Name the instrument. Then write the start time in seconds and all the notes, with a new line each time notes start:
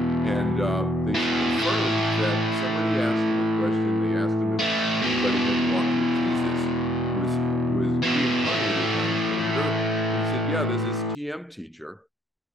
overdriven electric guitar
Already playing: E2 B2 E3
1.15 E2 B2 E3
1.58 A2 E3 A3
4.59 A2 E3 A3
5.01 E2 B2
5.05 E3
8.02 E2 B2 E3
8.45 A2 E3 A3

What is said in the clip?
And uh, they confirmed that somebody asked him a question. They asked him if anybody had walked with Jesus, who was who was reincarnated now on planet Earth. And he said, Yeah, there's this TM teacher